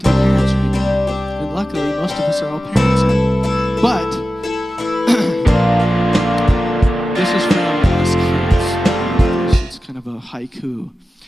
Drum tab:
CC |--------|--------|--------|----x---|
HH |--------|--------|xxxxxxxx|xxxx----|
SD |--------|--------|--o---o-|--o-----|
BD |--------|--------|o--oo--o|-o-oo---|